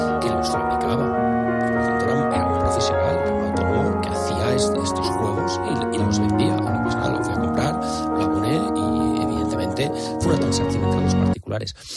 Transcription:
Already playing: grand piano D#2, bassoon D#4, clarinet A#4, cor anglais D#5, flute F#5
0.08 grand piano F#4
0.18 bassoon C#4, clarinet F#4
0.23 grand piano F4
0.39 grand piano F#4
0.49 bassoon B3, cor anglais D#5
0.54 grand piano A#4
0.70 grand piano F#4
0.80 bassoon A#3
0.85 grand piano A#3
1.01 grand piano F#4
1.11 bassoon A#3, clarinet D#5, cor anglais F#5
1.17 grand piano A#2
1.32 grand piano F#4
1.46 grand piano F4, cor anglais F#5
1.61 grand piano F#4
1.71 bassoon A#3, flute F#5
1.75 grand piano A#4, cor anglais D#5
1.91 grand piano F#4
2.06 grand piano A#3
2.19 grand piano F#4
2.31 grand piano F2, bassoon C#4, clarinet C#5, flute G#5
2.49 grand piano G#4
2.63 grand piano F#4
2.79 grand piano G#4
2.92 grand piano C#5, cor anglais F5, flute A#5
3.09 grand piano G#4
3.23 grand piano G#3, flute G#5
3.40 grand piano G#4
3.53 grand piano F2, bassoon C#4, clarinet A#4, cor anglais F5
3.70 grand piano G#3
3.84 grand piano F#3, cor anglais D#5
4.01 grand piano G#4
4.14 bassoon F4, clarinet G#4, grand piano C#5
4.30 grand piano G#4
4.43 grand piano G#3, bassoon D#4
4.59 grand piano G#4
4.74 grand piano F#2, bassoon C#4, clarinet F#4, cor anglais C#5, flute A#5
4.90 grand piano F#4
5.04 grand piano F4, cor anglais F#5
5.22 grand piano F#4
5.36 bassoon C#4, clarinet F4, grand piano A#4, flute A#5
5.52 grand piano F#4
5.66 bassoon A#3, grand piano A#3
5.83 grand piano F#4
5.98 grand piano G#2, bassoon B3, clarinet D#4
6.17 grand piano F#4
6.32 bassoon C#4, grand piano F4
6.49 grand piano F#4
6.64 grand piano A#1, bassoon B3, clarinet D4, cor anglais F5, flute G#5
6.85 grand piano F4
7.00 grand piano D#4, flute G#5
7.19 grand piano F4
7.36 grand piano D#2, bassoon A#3, clarinet D#4, cor anglais D#5, flute F#5
7.58 grand piano D#4
7.77 grand piano C#4
7.94 grand piano D#4
8.09 bassoon A#3, grand piano A#4
8.30 grand piano D#4
8.47 grand piano A#3
8.66 grand piano D#4
8.81 grand piano A#2, bassoon G#3
9.00 grand piano D#4
9.18 grand piano C#4
9.36 grand piano D#4
9.52 bassoon F#3, grand piano A#4
9.72 grand piano D#4
9.90 grand piano A#3
10.06 grand piano D#4
10.20 double bass section F#1, timpani F#2, cello section F#2, grand piano F#2, viola section A#3, violin section A#4 A#5
10.35 viola section C#4, violin section C#5 F#5
10.40 grand piano A#3
10.52 viola section A#3, violin section A#4 A#5
10.63 grand piano C#4, violin section C#5
10.68 viola section C#4, violin section F#5
10.81 viola section A#3, grand piano F#4, violin section A#4
10.85 violin section A#5
10.95 viola section C#4, violin section C#5
10.99 violin section F#5
11.04 grand piano A#3
11.09 viola section A#3, violin section A#4
11.14 violin section A#5
11.24 grand piano C#3, viola section C#4, violin section C#5 F#5

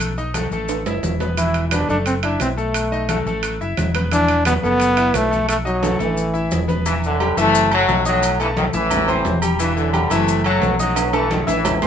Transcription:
Already playing: fingered electric bass B1, grand piano A3 A4
0.00 high conga, high timbale, maracas
0.17 grand piano D#4 D#5, high conga, maracas
0.34 grand piano A3 A4, high conga, high timbale, low timbale, maracas
0.51 fingered electric bass A1, grand piano A3 A4, high conga, maracas
0.68 high conga, high timbale, maracas
0.86 fingered electric bass F#1, grand piano E4 E5, high conga, low timbale, maracas
1.03 fingered electric bass E1, high conga, low timbale, maracas
1.20 grand piano B3 B4, high conga, low timbale, maracas
1.37 grand piano E3 E4, trombone E4, high conga, high timbale, maracas
1.54 high conga, high timbale, maracas
1.68 grand piano B3, trombone D4 E4, high conga, high timbale, low timbale
1.72 grand piano B4, maracas
1.89 fingered electric bass F#1, grand piano A3 A4, trombone D4, high conga, maracas
2.06 trombone C4, high conga, high timbale, maracas
2.23 trombone D4, grand piano E4 E5, high conga, high timbale, maracas
2.40 fingered electric bass B1, trombone C4, high conga, high timbale, low timbale, maracas
2.57 grand piano A3 A4, trombone A3, maracas
2.74 high conga, high timbale, maracas
2.92 grand piano D#4 D#5, high conga, maracas
3.09 grand piano A3 A4, high conga, high timbale, low timbale, maracas
3.26 fingered electric bass A1, grand piano A3 A4, high conga, maracas
3.43 high conga, high timbale, maracas
3.61 fingered electric bass F#1, grand piano E4 E5, high conga, maracas
3.77 fingered electric bass E1, high conga, high timbale, low timbale, maracas
3.95 grand piano B3 B4, high conga, high timbale, maracas
4.12 grand piano E3 E4, trombone D4, high conga, high timbale, maracas
4.29 high timbale, maracas
4.45 grand piano B3 B4, trombone B3, high conga, high timbale, low timbale, maracas
4.63 fingered electric bass F#1, grand piano A3 A4, trombone B3, high conga, maracas
4.80 high conga, high timbale, maracas
4.97 grand piano E4 E5, high conga, high timbale, maracas
5.14 fingered electric bass B1, trombone A3, high conga, high timbale, low timbale, maracas
5.31 grand piano A3 A4, high conga, maracas
5.49 trombone A3, high conga, high timbale, maracas
5.65 trombone F#3, grand piano D#4 D#5, high conga, maracas
5.83 grand piano A3 A4, high conga, high timbale, maracas
5.99 fingered electric bass A1, trombone E3, grand piano A3 A4, high conga, high timbale, maracas
6.17 maracas
6.34 grand piano E4 E5, high conga, maracas
6.51 fingered electric bass E1, high conga, low timbale, maracas
6.68 grand piano B3 B4, high conga, low timbale, maracas
6.86 trombone section G2 E3, grand piano E3 E4 E5, high conga, low agogo, maracas
7.03 trombone section F#2 D3, high conga, maracas
7.20 grand piano G3 G4 G5, high conga, low timbale, low agogo, maracas
7.37 fingered electric bass F#1, trombone section C3 A3, grand piano E3 E4 E5, high conga, low agogo, maracas
7.55 high conga, maracas
7.71 trombone section A2 F#3, grand piano A3 A4 A5, high conga, low agogo, maracas
7.88 fingered electric bass B1, high conga, low timbale, maracas
8.05 trombone section A2 F#3, grand piano D#4 D#5 D#6, high conga, maracas
8.23 high conga, low agogo, maracas
8.40 trombone section G2 E3, grand piano A3 A4 A5, high conga, low agogo, maracas
8.57 trombone section F#2 D#3, high conga, low timbale, low agogo, maracas
8.73 fingered electric bass A1, trombone section A2 E3, grand piano E4 E5 E6, high conga, maracas
8.91 high conga, low conga, low agogo, maracas
9.08 grand piano C4 C5 C6, high conga, low conga, low agogo, maracas
9.25 fingered electric bass E1, high conga, low timbale, maracas
9.42 grand piano G3 G4 G5, low agogo, maracas
9.59 trombone section G2 E3, grand piano E3 E4 E5, high conga, low agogo, maracas
9.76 trombone section F#2 D3, high conga, maracas
9.93 grand piano G3 G4 G5, high conga, low timbale, low agogo, maracas
10.10 fingered electric bass F#1, trombone section C3 A3, grand piano E3 E4 E5, high conga, low agogo, maracas
10.28 high conga, maracas
10.44 trombone section A2 F#3, grand piano A3 A4 A5, high conga, low agogo, maracas
10.62 fingered electric bass B1, high conga, low timbale, maracas
10.79 trombone section A2 F#3, grand piano D#4 D#5 D#6, high conga, maracas
10.96 high conga, high timbale, low agogo, maracas
11.13 trombone section G2 E3, grand piano A3 A4 A5, high conga, high timbale, low agogo, maracas
11.31 trombone section F#2 D#3, high conga, low agogo, maracas
11.47 fingered electric bass A1, trombone section A2 E3, grand piano E4 E5 E6, high conga, high timbale, maracas
11.65 high conga, low conga, low timbale, low agogo, maracas
11.82 grand piano C4 C5 C6, high conga, low conga, low timbale, low agogo, maracas

